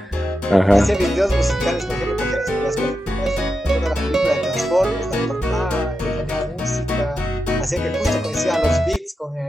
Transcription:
0.11 upright bass D#2, steel-string acoustic guitar D#3 F#3 C4 D#4 G#4
0.42 steel-string acoustic guitar D#3 F#3 C4 D#4 G#4
0.70 upright bass C#2, steel-string acoustic guitar C#3 E3 B3 C#4 G#4
0.94 steel-string acoustic guitar C#5
0.99 upright bass C#2, steel-string acoustic guitar C#3 E3 B3 C#4 G#4
1.04 steel-string acoustic guitar D#5
1.29 upright bass B1, steel-string acoustic guitar C#3 E3 B3 C#4 G#4 C#5
1.49 steel-string acoustic guitar B4
1.58 upright bass A1, steel-string acoustic guitar C#3 E3 B3 C#4 G#4
1.80 steel-string acoustic guitar F#4
1.88 upright bass G#1, steel-string acoustic guitar D3 F#3 B3 F#4 G#4
2.06 clarinet G#4
2.18 steel-string acoustic guitar D3 F#3 B3 F#4 G#4, clarinet B4
2.47 upright bass G1, steel-string acoustic guitar D3 F3 B3 D4 G4, clarinet A4
2.76 steel-string acoustic guitar D3 F3 B3 D4 G4, clarinet G4
3.06 upright bass F#1, steel-string acoustic guitar C#3 E3 A3 C#4 F#4
3.26 steel-string acoustic guitar C#5
3.36 steel-string acoustic guitar C#3 E3 A3 C#4 F#4 D#5
3.65 upright bass C#2, steel-string acoustic guitar C#3 E3 A3 C#4 F#4
3.69 steel-string acoustic guitar C#5
3.86 steel-string acoustic guitar B4
3.96 steel-string acoustic guitar C#3 E3 A3 C#4 F#4 A4
4.14 steel-string acoustic guitar C#5
4.23 upright bass F#1, steel-string acoustic guitar C#3 E3 A#3 C#4 F#4
4.43 steel-string acoustic guitar D#5
4.53 steel-string acoustic guitar C#3 E3 A#3 C#4 F#4 E5
4.80 upright bass G#1, steel-string acoustic guitar C#3 E3 A#3, clarinet G#4
4.84 steel-string acoustic guitar C#4 F#4
4.92 clarinet A#4
5.03 clarinet F#4
5.11 upright bass A#1, steel-string acoustic guitar C#3 E3 A#3 C#4 F#4, clarinet E4
5.29 clarinet G#4
5.41 upright bass B1, steel-string acoustic guitar B2 F#3 A#3 D#4 F#4, clarinet F#4
5.50 clarinet G#4 A#4
5.62 clarinet A#4
5.71 steel-string acoustic guitar B2 F#3 A#3 D#4 F#4
5.99 upright bass F#1, steel-string acoustic guitar B2 F#3 A#3 D#4 F#4
6.29 steel-string acoustic guitar B2 F#3 A#3 D#4 F#4
6.58 upright bass B1, steel-string acoustic guitar B2 F#3 A3 D#4 F#4
6.88 steel-string acoustic guitar B2 F#3 A3 D#4 F#4
7.16 upright bass F#1, steel-string acoustic guitar B2 F#3 A3 D#4 F#4
7.46 steel-string acoustic guitar B2 F#3 A3 D#4 F#4
7.76 upright bass E2, steel-string acoustic guitar E3 B3 D#4 G#4
7.94 steel-string acoustic guitar C#5
8.04 upright bass G#2, steel-string acoustic guitar E3 B3 D#4 G#4 D#5
8.24 steel-string acoustic guitar C#5
8.33 upright bass F#2, steel-string acoustic guitar E3 B3 D#4 G#4 D#5
8.54 steel-string acoustic guitar E5
8.63 upright bass E2, steel-string acoustic guitar E3 B3 D#4 G#4
8.92 steel-string acoustic guitar D#3

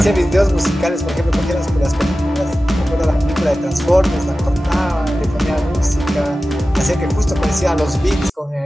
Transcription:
Already playing: analog synth pad F3 D4 F4, ambient pad D4 E5
0.00 wobble bass D2
0.07 kick
0.15 snare, closed hi-hat
0.32 wobble bass D2, analog synth pad E4, kick, closed hi-hat
0.49 wobble bass D2, closed hi-hat
0.58 snare
0.66 snare, closed hi-hat
0.83 closed hi-hat
1.00 wobble bass D2, closed hi-hat
1.09 snare
1.17 kick, closed hi-hat
1.34 snare, closed hi-hat
1.43 snare
1.51 wobble bass D2, closed hi-hat
1.68 kick, closed hi-hat
1.85 kick, closed hi-hat
1.93 snare
2.02 wobble bass D2, snare, closed hi-hat
2.19 wobble bass D2, closed hi-hat
2.36 snare, closed hi-hat
2.53 kick, closed hi-hat
2.69 wobble bass C2, snare, closed hi-hat
2.78 kick
2.87 snare, closed hi-hat
3.04 wobble bass D2, analog synth pad F4, kick, closed hi-hat
3.20 wobble bass D2, closed hi-hat
3.29 snare
3.37 snare, closed hi-hat
3.54 closed hi-hat
3.71 wobble bass D2, closed hi-hat
3.80 snare
3.88 kick, closed hi-hat
4.05 snare, closed hi-hat
4.14 snare
4.22 wobble bass D2, closed hi-hat
4.39 kick, closed hi-hat
4.56 kick, closed hi-hat
4.65 snare
4.73 wobble bass D2, snare, closed hi-hat
4.90 wobble bass A1, closed hi-hat
5.07 snare, closed hi-hat
5.24 kick, closed hi-hat
5.41 wobble bass D2, snare, closed hi-hat
5.49 kick
5.58 snare, closed hi-hat
5.75 wobble bass D2, analog synth pad G4, kick, closed hi-hat
5.92 wobble bass D2, closed hi-hat
6.00 snare
6.09 snare, closed hi-hat
6.26 closed hi-hat
6.42 wobble bass D2, closed hi-hat
6.51 snare
6.59 kick, closed hi-hat
6.76 snare, closed hi-hat
6.85 snare
6.93 wobble bass D2, closed hi-hat
7.10 kick, closed hi-hat
7.27 kick, closed hi-hat
7.36 snare
7.44 wobble bass D2, snare, closed hi-hat
7.61 wobble bass D2, closed hi-hat
7.78 wobble bass D2, snare, closed hi-hat, reverse cymbal
7.95 kick, closed hi-hat
8.12 wobble bass D2, snare, closed hi-hat
8.20 kick, snare

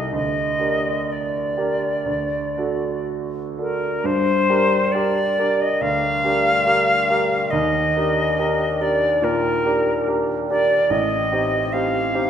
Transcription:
Already playing: grand piano C2 D#4 G4 A4, flute D#5
0.12 grand piano D2, flute D#5
0.59 grand piano D4 G4 A#4
1.12 flute D5
1.57 grand piano D4 G4 A#4
2.06 grand piano D2
2.57 grand piano D4 F#4 A4
3.57 grand piano D4 F#4 A4, flute A#4
4.04 grand piano G2, flute C5
4.49 grand piano D4 G4 A#4
4.92 grand piano D4 G4 A#4, flute D5
5.39 grand piano D4 G4 A#4
5.60 flute D#5
5.81 grand piano D2, flute F5
6.25 grand piano D4 G4 A#4
6.66 grand piano D4 G4 A#4
7.10 grand piano D4 G4 A#4
7.50 grand piano D#2, flute D#5
7.96 grand piano D4 G4 A#4
8.38 grand piano D4 G4 A#4
8.80 grand piano D4 G4 A#4, flute D5
9.22 grand piano A#2, flute A#4
9.65 grand piano D4 G4 A#4
10.08 grand piano D4 G4 A#4
10.49 grand piano D4 G4 A#4, flute D5
10.90 grand piano A1, flute D#5
11.32 grand piano C4 D#4 G4
11.72 grand piano C4 D#4 G4, flute F5
12.14 grand piano C4 D#4 G4

